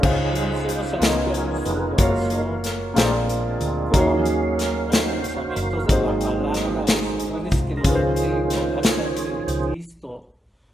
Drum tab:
CC |x-----|------|------|------|
HH |-xxxxx|xxxxxx|xxxxxx|xxxxxx|
SD |---o--|--oo--|--oo--|--oo--|
BD |o-----|o-----|o-----|o----o|

CC |------|
HH |xxxxxx|
SD |--oo--|
BD |o-----|